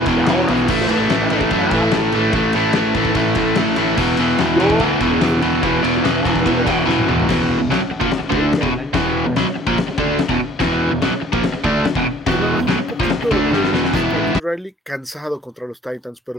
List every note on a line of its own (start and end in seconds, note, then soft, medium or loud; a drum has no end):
0.06 0.23 E1 medium
0.06 0.27 E2 medium
0.06 0.28 B2 medium
0.06 0.29 E3 loud
0.06 kick medium
0.06 ride medium
0.26 0.44 E1 loud
0.26 0.48 E2 medium
0.26 0.48 B2 loud
0.26 0.49 E3 loud
0.26 snare loud
0.26 ride loud
0.48 0.65 B1 medium
0.48 0.68 E2 medium
0.48 0.68 B2 medium
0.48 0.69 E3 medium
0.48 ride medium
0.68 0.85 A1 loud
0.68 0.88 A2 loud
0.68 0.89 E3 loud
0.68 0.90 A3 loud
0.68 kick loud
0.68 crash loud
0.89 1.06 A1 medium
0.89 1.09 A2 medium
0.89 1.10 E3 medium
0.89 1.11 A3 medium
0.89 ride medium
1.10 1.27 A1 medium
1.10 1.31 A2 loud
1.10 1.32 E3 loud
1.10 1.33 A3 loud
1.10 snare loud
1.10 ride loud
1.30 1.47 A1 loud
1.30 1.50 A2 medium
1.30 1.52 E3 medium
1.30 1.52 A3 medium
1.30 ride medium
1.41 kick medium
1.51 1.68 F#2 medium
1.51 1.72 A2 medium
1.51 1.73 E3 loud
1.51 1.73 A3 loud
1.51 kick loud
1.51 ride loud
1.71 1.88 A1 loud
1.71 1.92 A2 medium
1.71 1.94 E3 medium
1.71 1.94 A3 medium
1.71 kick loud
1.71 ride medium
1.91 2.09 A1 loud
1.91 2.13 A2 loud
1.91 2.14 E3 loud
1.91 2.14 A3 loud
1.91 snare loud
1.91 ride loud
2.12 2.29 A1 medium
2.12 2.33 A2 medium
2.12 2.35 E3 medium
2.12 2.34 A3 medium
2.12 ride medium
2.33 2.50 A1 loud
2.33 2.54 A2 medium
2.33 2.55 E3 medium
2.33 2.55 A3 loud
2.33 kick loud
2.33 ride loud
2.53 2.71 A1 medium
2.53 2.73 A2 medium
2.53 2.75 E3 medium
2.53 2.75 A3 medium
2.53 ride medium
2.73 2.91 A1 medium
2.73 2.94 A2 loud
2.73 2.96 E3 loud
2.73 2.95 A3 loud
2.73 snare loud
2.73 ride loud
2.95 3.12 A1 loud
2.95 3.14 A2 medium
2.95 3.16 E3 medium
2.95 3.16 A3 loud
2.95 kick medium
2.95 ride medium
3.05 kick medium
3.15 3.32 A1 medium
3.15 3.35 A2 medium
3.15 3.37 E3 loud
3.15 3.37 A3 loud
3.15 kick loud
3.15 ride loud
3.35 3.52 A1 loud
3.35 3.56 A2 medium
3.35 3.57 E3 medium
3.35 3.57 A3 loud
3.35 kick medium
3.35 ride medium
3.55 3.74 A1 loud
3.55 3.76 A2 medium
3.55 3.78 E3 loud
3.55 3.77 A3 loud
3.55 snare loud
3.55 ride loud
3.76 3.94 A1 medium
3.76 3.97 A2 medium
3.76 3.98 E3 medium
3.76 3.97 A3 loud
3.76 ride medium
3.97 4.15 E1 loud
3.97 4.18 E2 loud
3.97 4.18 B2 loud
3.97 4.20 E3 loud
3.97 kick loud
3.97 crash loud
4.17 4.35 E1 medium
4.17 4.38 E2 medium
4.17 4.39 B2 medium
4.17 4.40 E3 loud
4.17 ride medium
4.38 4.56 E1 medium
4.38 4.59 E2 loud
4.38 4.60 B2 loud
4.38 4.61 E3 loud
4.38 snare loud
4.38 ride loud
4.60 4.77 E1 loud
4.60 4.80 E2 medium
4.60 4.79 B2 loud
4.60 4.81 E3 loud
4.60 ride medium
4.70 kick medium
4.79 4.97 D2 medium
4.79 5.00 E2 loud
4.79 5.00 B2 loud
4.79 5.02 E3 loud
4.79 kick loud
4.79 ride loud
5.00 5.17 E1 medium
5.00 5.21 E2 medium
5.00 5.20 B2 medium
5.00 5.22 E3 medium
5.00 kick loud
5.00 ride medium
5.21 5.39 E1 loud
5.21 5.41 E2 medium
5.21 5.41 B2 loud
5.21 5.42 E3 loud
5.21 snare loud
5.21 ride loud
5.42 5.59 E1 medium
5.42 5.61 E2 medium
5.42 5.62 B2 medium
5.42 5.62 E3 medium
5.42 ride medium
5.62 5.79 E1 loud
5.62 5.81 E2 loud
5.62 5.82 B2 loud
5.62 5.83 E3 loud
5.62 kick loud
5.62 ride loud
5.82 6.00 E1 medium
5.82 6.02 E2 medium
5.82 6.03 B2 medium
5.82 6.04 E3 medium
5.82 ride medium
6.03 6.21 E1 loud
6.03 6.23 E2 loud
6.03 6.24 B2 loud
6.03 6.24 E3 loud
6.03 snare loud
6.03 ride loud
6.24 6.42 E1 loud
6.24 6.44 E2 loud
6.24 6.44 B2 medium
6.24 6.45 E3 loud
6.24 kick medium
6.24 ride medium
6.36 kick medium
6.45 6.62 E1 medium
6.45 6.64 E2 medium
6.45 6.65 B2 loud
6.45 6.66 E3 loud
6.45 kick loud
6.45 ride loud
6.65 6.83 E1 medium
6.65 6.84 E2 medium
6.65 6.84 B2 loud
6.65 6.85 E3 loud
6.65 kick loud
6.65 ride medium
6.85 7.03 E1 medium
6.85 7.06 E2 medium
6.85 7.07 B2 loud
6.85 7.08 E3 loud
6.89 snare medium
6.99 high tom medium
7.05 7.23 E1 medium
7.05 7.27 E2 medium
7.05 7.28 B2 medium
7.05 7.28 E3 loud
7.05 mid tom loud
7.20 floor tom loud
7.28 7.58 E1 loud
7.28 7.59 E2 medium
7.28 7.59 B2 loud
7.28 7.60 E3 loud
7.28 kick loud
7.28 snare loud
7.28 crash loud
7.28 crash medium
7.59 7.69 E1 medium
7.59 7.70 E2 medium
7.59 7.69 B2 medium
7.70 7.79 B1 loud
7.70 7.80 B2 medium
7.70 7.80 F#3 loud
7.70 snare loud
7.70 crash medium
7.80 muted picked electric bass stroke soft
7.80 muted overdriven electric guitar stroke medium
7.91 muted picked electric bass stroke soft
7.91 muted overdriven electric guitar stroke medium
8.01 8.10 A#1 medium
8.01 8.11 A#2 medium
8.01 8.11 F3 loud
8.01 kick loud
8.11 muted picked electric bass stroke soft
8.11 muted overdriven electric guitar stroke medium
8.11 snare loud
8.11 crash medium
8.20 muted overdriven electric guitar stroke medium
8.20 muted picked electric bass stroke soft
8.30 8.51 D2 loud
8.30 8.51 D3 medium
8.30 8.52 A3 loud
8.30 8.52 D4 medium
8.30 kick loud
8.52 muted overdriven electric guitar stroke medium
8.52 muted picked electric bass stroke soft
8.52 snare loud
8.52 crash medium
8.61 8.73 E1 medium
8.61 8.72 E2 medium
8.61 8.73 B2 loud
8.61 kick loud
8.73 muted overdriven electric guitar stroke medium
8.73 muted picked electric bass stroke soft
8.94 9.23 E1 loud
8.94 9.25 E2 medium
8.94 9.25 B2 loud
8.94 9.25 E3 loud
8.94 kick loud
8.94 snare loud
8.94 crash medium
9.26 9.36 E1 medium
9.26 9.36 E2 medium
9.26 9.35 B2 medium
9.36 9.46 B1 medium
9.36 9.46 B2 medium
9.36 9.47 F#3 loud
9.36 snare loud
9.36 crash medium
9.47 muted picked electric bass stroke soft
9.47 muted overdriven electric guitar stroke medium
9.56 muted overdriven electric guitar stroke medium
9.56 muted picked electric bass stroke soft
9.66 9.77 A#1 loud
9.66 9.77 A#2 medium
9.66 9.77 F3 medium
9.66 kick loud
9.77 muted overdriven electric guitar stroke medium
9.77 muted picked electric bass stroke soft
9.77 snare loud
9.77 crash medium
9.88 muted overdriven electric guitar stroke medium
9.88 muted picked electric bass stroke soft
9.98 10.18 D2 loud
9.98 10.19 D3 medium
9.98 10.19 A3 loud
9.98 10.19 D4 loud
9.98 kick loud
10.18 muted overdriven electric guitar stroke medium
10.18 muted picked electric bass stroke soft
10.18 snare loud
10.18 crash medium
10.29 10.39 E1 medium
10.29 10.39 E2 medium
10.29 10.40 B2 loud
10.29 kick loud
10.40 muted picked electric bass stroke soft
10.40 muted overdriven electric guitar stroke medium
10.60 10.89 E1 loud
10.60 10.90 E2 loud
10.60 10.90 B2 medium
10.60 10.91 E3 loud
10.60 kick loud
10.60 snare loud
10.60 crash medium
10.91 11.02 E1 medium
10.91 11.02 E2 medium
10.91 11.01 B2 medium
11.02 11.12 B1 loud
11.02 11.12 B2 medium
11.02 11.13 F#3 loud
11.02 snare loud
11.02 crash medium
11.12 muted overdriven electric guitar stroke medium
11.12 muted picked electric bass stroke soft
11.22 muted overdriven electric guitar stroke medium
11.22 muted picked electric bass stroke soft
11.32 11.43 A#1 loud
11.32 11.43 A#2 medium
11.32 11.43 F3 medium
11.32 kick loud
11.43 muted overdriven electric guitar stroke medium
11.43 muted picked electric bass stroke soft
11.43 snare loud
11.43 crash medium
11.54 muted overdriven electric guitar stroke medium
11.54 muted picked electric bass stroke soft
11.64 11.83 D2 loud
11.64 11.85 D3 medium
11.64 11.85 A3 loud
11.64 11.85 D4 loud
11.64 kick loud
11.84 muted picked electric bass stroke soft
11.84 muted overdriven electric guitar stroke medium
11.84 snare loud
11.84 crash medium
11.95 12.03 E1 medium
11.95 12.05 E2 loud
11.95 12.06 B2 loud
11.95 kick loud
12.04 muted picked electric bass stroke soft
12.04 muted overdriven electric guitar stroke medium
12.26 12.56 E1 loud
12.26 12.57 E2 medium
12.26 12.58 B2 loud
12.26 12.58 E3 loud
12.26 kick loud
12.26 snare loud
12.26 crash medium
12.57 12.67 E1 medium
12.57 12.69 E2 medium
12.57 12.66 B2 medium
12.67 12.78 B1 loud
12.67 12.78 B2 loud
12.67 12.78 F#3 loud
12.67 snare loud
12.67 crash medium
12.79 muted overdriven electric guitar stroke medium
12.79 muted picked electric bass stroke soft
12.88 muted picked electric bass stroke soft
12.88 muted overdriven electric guitar stroke medium
13.00 13.07 A#1 loud
13.00 13.10 A#2 medium
13.00 13.10 F3 loud
13.00 kick loud
13.07 muted picked electric bass stroke soft
13.07 muted overdriven electric guitar stroke medium
13.07 snare loud
13.07 crash medium
13.19 muted picked electric bass stroke soft
13.19 muted overdriven electric guitar stroke medium
13.31 13.49 D2 loud
13.31 13.51 D3 medium
13.31 13.52 A3 loud
13.31 13.52 D4 loud
13.31 kick loud
13.49 13.70 G1 loud
13.49 13.72 G2 medium
13.49 13.72 D3 medium
13.49 13.73 G3 loud
13.49 snare medium
13.64 snare medium
13.72 13.92 E1 medium
13.72 13.93 E2 medium
13.72 13.92 B2 medium
13.72 13.92 E3 loud
13.72 snare medium
13.85 snare medium
13.93 14.08 E1 medium
13.93 14.33 E3 medium
13.93 14.16 G#3 loud
13.93 14.15 B3 loud
13.93 14.13 E4 loud
13.93 kick loud
13.93 snare loud
13.93 crash medium
14.13 14.28 A1 medium
14.13 14.35 G#3 medium
14.13 14.36 B3 medium
14.13 14.36 E4 medium
14.34 14.40 E1 medium
14.34 14.40 E3 medium
14.34 14.40 G#3 medium
14.34 14.40 B3 medium
14.34 14.40 E4 medium
14.34 kick loud
14.34 snare loud
14.34 crash medium